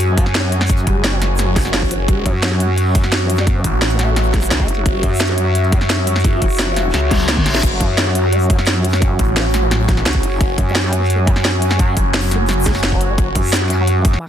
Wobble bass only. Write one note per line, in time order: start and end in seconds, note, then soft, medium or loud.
0.00 0.85 F#2 loud
2.26 3.63 F#2 loud
4.51 4.67 C#2 loud
4.68 4.84 F#1 loud
5.03 6.40 F#2 medium
6.42 6.92 F#1 medium
6.94 7.44 C#2 loud
7.46 7.62 A1 loud
7.81 9.18 F#2 medium
10.06 10.22 C#2 medium
10.23 10.39 F#1 loud
10.58 11.95 F#2 medium
13.35 14.19 F#2 loud